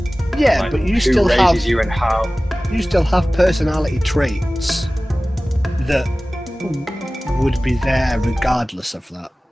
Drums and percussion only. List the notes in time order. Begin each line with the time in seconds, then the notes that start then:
0.06 closed hi-hat, claves
0.12 closed hi-hat
0.19 kick, closed hi-hat
0.33 snare, closed hi-hat, claves
0.46 kick, closed hi-hat
0.60 closed hi-hat
0.74 kick
0.87 closed hi-hat
1.01 closed hi-hat
1.15 kick, closed hi-hat
1.28 snare, closed hi-hat
1.42 kick, closed hi-hat
1.56 closed hi-hat
1.69 kick, closed hi-hat, claves
1.83 closed hi-hat
1.96 kick, closed hi-hat, claves
2.10 closed hi-hat
2.24 closed hi-hat, claves
2.37 kick, closed hi-hat
2.51 snare, closed hi-hat, claves
2.56 claves
2.60 claves
2.65 kick, closed hi-hat, claves
2.69 claves
2.74 claves
2.78 closed hi-hat, claves
2.87 claves
2.92 kick, closed hi-hat
2.97 closed hi-hat, claves
3.06 closed hi-hat
3.13 closed hi-hat
3.19 kick
3.33 closed hi-hat
3.47 snare, closed hi-hat
3.60 kick, closed hi-hat
3.74 closed hi-hat
3.87 kick, closed hi-hat, claves
3.92 kick
3.96 kick
4.01 closed hi-hat
4.15 kick, closed hi-hat
4.29 closed hi-hat
4.35 claves
4.42 kick, closed hi-hat
4.56 closed hi-hat
4.69 snare, closed hi-hat, claves
4.83 kick, closed hi-hat
4.97 closed hi-hat
5.10 kick, closed hi-hat
5.24 closed hi-hat
5.37 kick, closed hi-hat
5.46 kick
5.51 closed hi-hat
5.56 kick
5.65 kick, snare, closed hi-hat
5.78 closed hi-hat
5.92 closed hi-hat
6.06 kick, closed hi-hat, claves
6.19 closed hi-hat
6.33 closed hi-hat, claves
6.46 closed hi-hat
6.60 closed hi-hat, claves
6.74 closed hi-hat
6.87 snare, closed hi-hat, claves
6.96 claves
7.01 closed hi-hat, claves
7.05 closed hi-hat, claves
7.15 closed hi-hat, claves
7.21 closed hi-hat
7.28 closed hi-hat
7.42 kick, closed hi-hat
7.56 closed hi-hat
7.69 kick, closed hi-hat
7.83 snare, closed hi-hat
7.96 kick, closed hi-hat
8.10 closed hi-hat
8.24 kick, closed hi-hat, claves
8.33 claves
8.38 closed hi-hat
8.42 claves